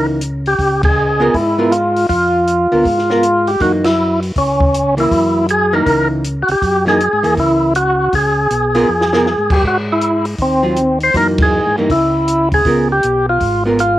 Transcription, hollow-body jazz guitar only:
Already playing: E3 A#3 D#4
1.20 B3 F4 A#4
1.59 B3 F4 A#4
2.72 B3 F4 A#4
3.10 B3 F4 A#4
3.60 E3 A#3 D#4
4.97 E3 A#3
5.73 E3 A#3 D#4
6.86 E3 A#3 D#4
7.23 E3 A#3
8.75 B3 F4 A#4
9.13 B3 F4 A#4
10.63 F#3 C4 F4
11.15 E3 A#3 D#4
11.78 E3 A#3 D#4
12.66 B3 F4 A#4
13.66 B3 F4 A#4

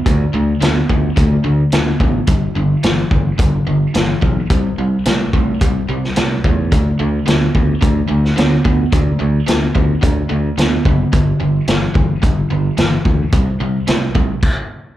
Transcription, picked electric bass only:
0.06 D2
0.34 D2
0.62 D2
0.90 D2
1.18 D2
1.45 D2
1.73 D2
2.00 A1
2.28 G1
2.56 G1
2.84 G1
3.11 G1
3.39 G1
3.67 G1
3.95 G1
4.23 B1
4.51 C2
4.78 C2
5.06 C2
5.34 C2
5.61 C2
5.89 C2
6.18 C2
6.44 E2
6.72 D2
7.00 D2
7.28 D2
7.55 D2
7.82 D2
8.10 D2
8.38 D2
8.65 D2
8.93 D2
9.21 D2
9.48 D2
9.76 D2
10.03 D2
10.31 D2
10.58 D2
10.85 F#1
11.13 G1
11.41 G1
11.68 G1
11.95 G1
12.23 G1
12.51 G1
12.78 G1
13.06 D2
13.33 C2
13.60 C2
13.88 C2
14.15 C2

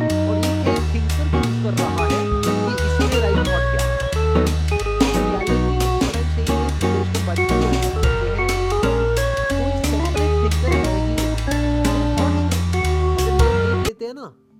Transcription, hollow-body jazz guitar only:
0.66 D#3 A#3 C#4 F#4
1.33 D#3 A#3 C#4 F#4
1.78 D#3 A#3 C#4 F#4
2.46 F#3 B3 D#4
3.34 F#3 B3 D#4
4.35 F#3 B3 D#4
5.14 F#3 B3 D#4
5.48 F#3 B3 D#4
6.48 D#3 A#3 C#4 F#4
6.82 D#3 A#3 C#4 F#4
7.50 F#3 A#3 D#4
8.83 G#3 C#4 D4
10.73 D#3 A#3 C#4 F#4
11.85 G#3 C#4 D4
12.19 G#3 C#4 D4

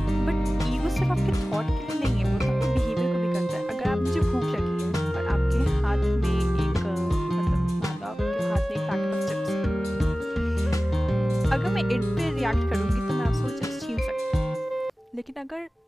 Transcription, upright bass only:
Already playing: G1
0.96 C2
2.04 A#1
2.40 C2
3.85 F2
4.22 F2
4.58 F2
5.30 C2
6.75 F2
7.47 C2
9.64 D#2
10.00 D#2
10.36 D#2
11.08 A#1
12.53 D#2
13.25 A#1

